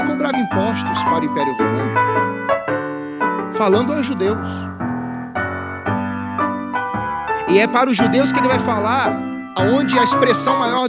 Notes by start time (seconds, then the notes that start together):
0.00 F#3 C4 D4 F#5
0.34 G5
0.51 G2 B3
0.86 A5
0.96 C6
1.06 G3 B3 D4 B5
1.40 A5
1.59 A2 C#4 A4
1.79 G4
1.96 B4
2.08 A4
2.15 G3 A3 C#4 B4
2.49 C#5 E5
2.68 D3 F#4 C5
3.20 F#3 A3 D4 B4
3.38 G4
3.54 A4
3.72 G2 B3 G4
4.25 F#1 F#2
4.80 E1 E2
5.35 F#1 F#2 F#4 D5 F#5
5.86 G2 B3 G4 D5 G5
6.38 G3 B3 D4 D5 B5 D6
6.74 B4 G5 B5
6.94 D2
7.28 A4 A5
7.47 G3 B3 D4
7.99 C2 C3 G4 E5 G5
8.34 B4 B5
8.50 G1 G2 A4 A5
9.04 G3 C4 E4 G4 E5 G5
9.58 C2 C3
9.93 B4 B5 C6
10.11 C#3 E4 C#5 C#6
10.30 D5 D6
10.47 C#5 A#5 C#6
10.65 G3 A#3 E4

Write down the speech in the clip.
cobrava impostos para o Império Romano, falando aos judeus. E é para os judeus que ele vai falar, aonde a expressão maior